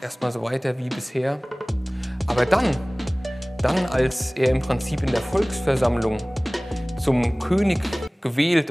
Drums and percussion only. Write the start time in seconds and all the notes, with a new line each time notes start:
0.22 snare
0.91 snare
1.43 cross-stick
1.51 cross-stick
1.61 cross-stick
1.69 kick, closed hi-hat
1.86 closed hi-hat
2.03 closed hi-hat
2.21 kick, closed hi-hat
2.30 snare
2.38 snare, closed hi-hat
2.55 closed hi-hat
2.60 closed hi-hat
2.65 snare
2.73 closed hi-hat
2.99 snare
3.07 kick, closed hi-hat
3.25 closed hi-hat
3.42 closed hi-hat
3.59 kick, closed hi-hat
3.68 snare
3.77 snare, closed hi-hat
3.94 closed hi-hat
3.98 closed hi-hat
4.11 closed hi-hat
4.20 kick
4.46 kick, closed hi-hat
4.63 closed hi-hat
4.81 closed hi-hat
4.98 kick, closed hi-hat
5.07 snare
5.15 snare, closed hi-hat
5.33 closed hi-hat
5.37 closed hi-hat
5.42 snare
5.50 closed hi-hat
5.76 snare
5.84 kick, closed hi-hat
6.02 closed hi-hat
6.19 closed hi-hat
6.36 kick, closed hi-hat
6.46 snare
6.54 snare, closed hi-hat
6.72 closed hi-hat
6.76 closed hi-hat
6.89 closed hi-hat
6.98 kick
7.06 closed hi-hat
7.23 kick, closed hi-hat
7.41 closed hi-hat
7.58 closed hi-hat
7.75 kick, closed hi-hat
7.85 snare
7.93 snare, closed hi-hat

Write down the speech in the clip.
erstmal so weiter wie bisher. Aber dann, dann, als er im Prinzip in der Volksversammlung zum König gewählt